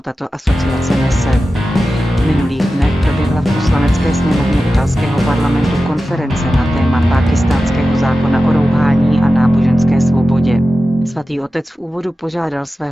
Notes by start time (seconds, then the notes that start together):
0.47 F1 F2 C3 F3, kick, open hi-hat
0.70 open hi-hat
0.90 C2 C3 G3 C4, snare, open hi-hat
1.12 A#1 A#2 F3 A#3, kick, open hi-hat
1.33 F1 F2 C3, kick, open hi-hat
1.54 G#1 G#2 D#3 G#3, open hi-hat
1.75 A#1 A#2 F3 A#3, snare, open hi-hat
1.97 open hi-hat
2.17 F1 F2 C3 F3, kick, open hi-hat
2.39 open hi-hat
2.60 snare, open hi-hat
2.82 F1 F2 C3 F3, kick, open hi-hat
3.03 D#2 D#3 A#3 D#4, kick, open hi-hat
3.25 F1 F2 C3, open hi-hat
3.46 G#1 G#2 D#3 G#3, snare, open hi-hat
3.67 A#1 A#2 F3 A#3, kick, open hi-hat
3.88 F1 F2 C3 F3, kick, crash
4.10 open hi-hat
4.31 C2 C3 G3 C4, snare, open hi-hat
4.53 A#1 A#2 F3 A#3, kick, open hi-hat
4.74 F1 F2 C3, kick, open hi-hat
4.96 G#1 G#2 D#3 G#3, open hi-hat
5.18 A#1 A#2 F3 A#3, snare, open hi-hat
5.40 open hi-hat
5.62 F1 F2 C3 F3, snare
5.73 snare
5.97 snare
6.08 high tom
6.31 F1 F2 C3 F3, high tom
6.43 mid tom
6.54 D#2 D#3 A#3 D#4, kick
6.66 mid tom
6.78 mid tom
7.02 A#1 A#2 F3 A#3, mid tom
7.15 floor tom
7.27 floor tom
7.38 floor tom
7.51 F1 F2 C3 F3 A3, snare, ride bell
7.55 C4 F4